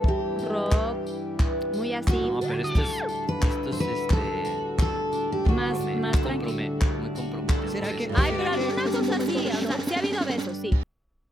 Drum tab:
CC |--------------------------------|--------------------------------|--------------------------------|x-----------------------------x-|
TB |----x-------x-------x-------x---|----x-------x-------x-------x---|----x-------x-------x-------x---|--------------------------------|
CP |--------x-------x-------x-------|--------x-------x-------x-------|--------x-------x-------x-------|--------------------------------|
SD |--------------------------------|--------------------------------|--------------------------------|----ooooooooooooooooooooooo-----|
BD |o-------o-------o-------o-------|o-------o-------o-------o-------|o-------o-------o-------o-------|o-----------------------------o-|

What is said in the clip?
rock, muy así. No, pero esto es, esto es este. Es muy, Más- comprome- más muy, comprome- tranquilo. muy comprometedor. ¿Será que- ese- Ay, ¿Será pero que alguna cosa sí, o sea, sí ha habido besos, sí.